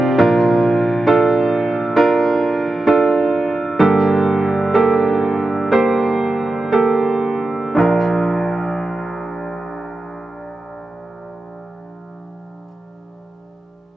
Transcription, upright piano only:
0.00 0.14 C3 medium
0.00 0.19 C4 medium
0.00 0.19 F4 medium
0.00 0.20 G4 medium
0.00 0.14 D5 medium
0.00 0.20 F5 medium
0.00 0.19 G5 medium
0.00 0.20 A5 medium
0.18 3.75 A#2 medium
0.18 3.75 F3 medium
0.18 1.02 D4 medium
0.18 1.02 F4 medium
0.18 1.02 A#4 medium
1.07 1.91 D4 medium
1.07 1.91 F4 medium
1.07 1.91 A4 medium
1.96 2.82 D4 medium
1.96 2.82 F4 medium
1.96 2.82 A#4 medium
2.87 3.74 D4 medium
2.87 3.74 F4 medium
2.87 3.75 A4 medium
3.79 7.73 G2 soft
3.79 7.73 D3 medium
3.79 4.69 A#3 medium
3.79 4.69 G4 medium
3.79 4.69 A4 medium
4.74 5.66 A#3 medium
4.74 5.67 G4 medium
4.74 5.67 A4 medium
5.72 6.67 A#3 medium
5.72 6.67 G4 soft
5.72 6.67 C5 medium
6.72 7.71 A#3 soft
6.72 7.71 G4 soft
6.72 7.71 A4 medium
7.75 12.66 A#1 soft
7.75 12.64 D4 soft
7.75 12.66 F4 soft
7.75 12.68 A#4 medium

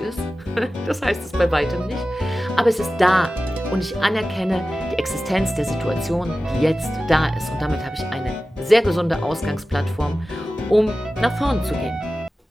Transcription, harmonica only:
1.34 1.41 C#5 medium
1.50 1.77 B4 medium
1.80 1.85 D#5 medium
1.93 2.23 B4 medium
2.21 2.39 A4 medium
2.38 2.66 B4 medium
2.80 2.88 B4 medium
2.80 2.87 C#5 medium
2.80 3.78 E5 medium
3.96 4.03 D5 medium
4.14 4.56 E5 medium
4.55 4.70 F#5 medium
4.72 4.97 E5 medium
5.00 5.30 C5 medium
5.29 6.14 E5 medium
6.29 6.36 D#5 loud
6.44 6.53 B4 medium
6.44 6.51 C#5 medium
6.44 6.87 E5 medium
6.85 7.03 F#5 loud
7.02 7.33 G#5 loud
7.31 7.61 A5 loud
7.60 8.45 F#5 medium
10.88 11.03 D#5 loud
11.05 11.10 E5 medium
11.17 11.24 C#5 medium
11.17 11.24 D#5 medium
11.17 11.43 F#5 loud
11.45 11.66 D#5 medium
11.65 11.85 E5 loud
11.84 12.04 F#5 loud
12.03 12.28 E5 medium

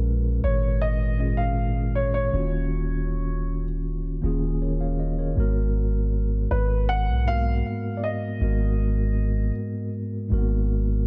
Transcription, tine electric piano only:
0.00 0.38 A#2 medium
0.00 0.38 G#3 medium
0.00 0.39 C#4 medium
0.00 0.39 F4 medium
0.00 0.40 A#4 medium
1.17 2.00 A#2 medium
1.17 2.01 G#3 medium
1.17 2.01 C#4 medium
1.17 2.02 F4 medium
1.22 2.02 G#4 medium
2.31 3.41 D#3 medium
2.31 3.42 A#3 medium
2.31 3.43 C#4 medium
2.31 3.43 F4 medium
2.36 3.44 F#4 medium
4.21 5.04 D#3 medium
4.21 5.04 A#3 medium
4.21 5.05 C#4 medium
4.21 5.06 F4 medium
4.26 5.06 G#4 medium
4.62 4.80 A#4 medium
4.62 4.80 C#5 medium
4.81 4.99 C#5 medium
4.81 4.99 F5 medium
5.00 5.18 D#5 medium
5.19 5.39 A#4 medium
5.19 5.55 C#5 medium
5.35 6.45 G#2 medium
5.35 6.46 G#3 medium
5.35 6.46 B3 medium
5.35 6.47 F#4 medium
5.40 6.48 A#4 loud
7.25 8.08 G#2 medium
7.25 8.08 G#3 medium
7.25 7.34 A#3 medium
7.25 8.10 F#4 medium
7.30 8.10 A#4 medium
7.34 8.12 B3 medium
8.39 9.49 G#2 medium
8.39 9.49 G#3 medium
8.39 9.50 B3 medium
8.39 9.51 F#4 medium
8.44 9.51 A#4 medium
10.29 11.06 G#2 medium
10.29 11.06 G#3 medium
10.29 10.38 A#3 medium
10.29 11.06 F#4 medium
10.34 11.06 A#4 medium
10.38 11.06 B3 medium

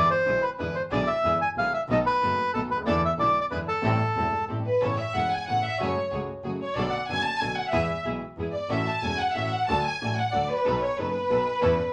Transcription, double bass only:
0.26 0.40 B1 medium
0.59 0.73 E2 medium
0.91 1.05 B1 medium
1.23 1.38 E2 medium
1.56 1.70 B1 medium
1.88 2.03 B1 medium
2.22 2.35 F#1 medium
2.54 2.68 B1 medium
2.71 2.86 D2 medium
2.86 3.00 E2 medium
3.19 3.32 B1 medium
3.51 3.65 E2 medium
3.83 3.96 A1 medium
4.16 4.29 E1 medium
4.49 4.62 A1 soft
4.81 4.95 A1 medium
5.15 5.28 E1 medium
5.47 5.60 A1 medium
5.79 5.93 F#1 medium
6.11 6.25 C#2 medium
6.44 6.57 F#1 medium
6.76 6.90 B1 medium
7.10 7.23 F#1 medium
7.41 7.55 B1 medium
7.73 7.87 E2 medium
8.06 8.19 B1 medium
8.37 8.51 E2 soft
8.69 8.84 A1 medium
9.03 9.17 E1 medium
9.35 9.50 A1 medium
9.69 9.82 D2 medium
10.01 10.15 A1 medium
10.34 10.48 D2 medium
10.67 10.80 B1 medium
10.99 11.12 F#1 medium
11.31 11.44 B1 medium
11.63 11.76 E2 medium

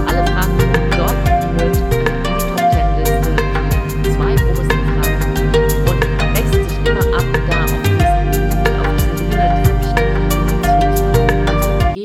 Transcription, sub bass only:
0.08 1.67 G1 loud
1.74 2.50 D1 loud
2.73 5.30 G1 loud
5.36 6.94 G1 loud
7.01 7.33 D1 loud
7.33 7.77 G1 medium
7.85 7.96 G2 medium
8.00 10.57 G1 loud
10.64 11.95 G1 loud

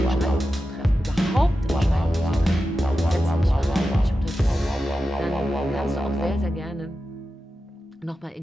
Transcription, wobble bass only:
0.00 0.18 B1 medium
0.21 0.37 C#2 medium
1.69 1.80 C#2 medium
1.82 2.44 E2 medium
2.79 2.95 C#2 medium
2.98 3.41 E2 medium
3.43 4.05 C#2 loud
4.39 6.29 C#2 medium

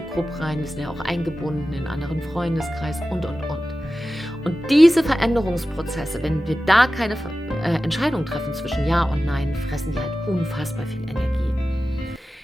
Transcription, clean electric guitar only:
0.00 0.14 A3 medium
0.00 0.35 C4 soft
0.00 0.23 E4 soft
0.00 0.55 A4 soft
0.14 1.37 F3 medium
0.35 1.56 C4 soft
0.55 0.96 A4 soft
0.76 1.16 D4 soft
0.96 1.77 A4 soft
1.17 1.98 D4 soft
1.37 4.87 F3 medium
1.58 2.68 C4 soft
1.78 2.18 A4 soft
1.98 2.39 D4 soft
2.18 3.01 A4 soft
2.40 3.22 D4 soft
2.60 3.82 D3 medium
2.81 4.02 A3 soft
3.01 3.41 A4 medium
3.22 3.62 D4 soft
3.42 4.22 A4 medium
3.63 4.43 D4 soft
3.82 7.32 D3 medium
4.03 5.13 A3 soft
4.23 4.62 A4 medium
4.43 4.84 D4 soft
4.63 5.13 A4 soft
4.84 5.66 D4 soft
5.04 6.25 G3 medium
5.25 6.46 B3 soft
5.46 5.85 G4 medium
5.67 6.05 D4 soft
5.86 6.67 G4 medium
6.07 6.86 D4 soft
6.27 7.58 G3 medium
6.47 7.58 B3 soft
6.68 7.07 G4 soft
6.87 7.27 D4 soft
7.08 7.58 G4 soft
7.29 7.58 D4 soft
7.50 9.95 A2 medium
7.91 8.72 C4 medium
8.31 10.76 A3 medium
8.73 9.54 C4 medium
9.13 11.56 E4 medium
9.55 10.37 C4 medium
9.96 12.16 A2 medium
10.37 11.16 C4 medium
10.76 12.16 A3 medium
11.17 11.98 C4 medium
11.58 12.16 E4 medium
11.98 12.16 C4 medium

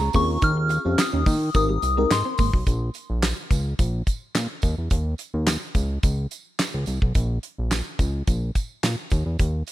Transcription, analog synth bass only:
0.14 0.38 D#2 loud
0.42 0.79 D#2 loud
0.85 0.96 F2 loud
1.13 1.24 D#2 loud
1.26 1.50 D#3 loud
1.55 1.78 G#1 loud
1.83 2.06 C2 medium
2.11 2.23 G#2 medium
2.39 2.51 G#1 loud
2.54 2.65 B1 medium
2.67 2.90 A#1 loud
3.10 3.33 A#1 loud
3.51 3.74 C#2 medium
3.79 4.03 A#1 loud
4.35 4.47 A#2 medium
4.63 4.75 D#2 loud
4.78 4.89 E2 medium
4.91 5.15 D#2 loud
5.34 5.58 D#2 loud
5.75 5.99 C#2 loud
6.03 6.27 C#2 medium
6.74 6.85 C#2 medium
6.87 7.00 C2 medium
7.02 7.13 B1 medium
7.15 7.39 A#1 loud
7.58 7.82 A#1 medium
7.99 8.23 C#2 loud
8.28 8.51 A#1 loud
8.83 8.96 A#2 loud
9.12 9.24 D#2 loud
9.26 9.37 E2 medium
9.39 9.63 D#2 loud

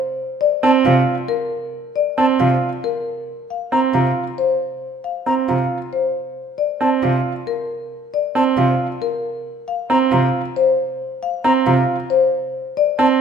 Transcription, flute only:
0.63 0.71 A5 medium
2.18 2.26 A5 medium
3.72 3.80 A#5 medium
5.26 5.35 A#5 medium
6.81 6.89 A5 medium
8.36 8.44 A5 medium
9.90 9.98 A#5 medium
11.44 11.53 A#5 medium
12.99 13.07 A5 medium

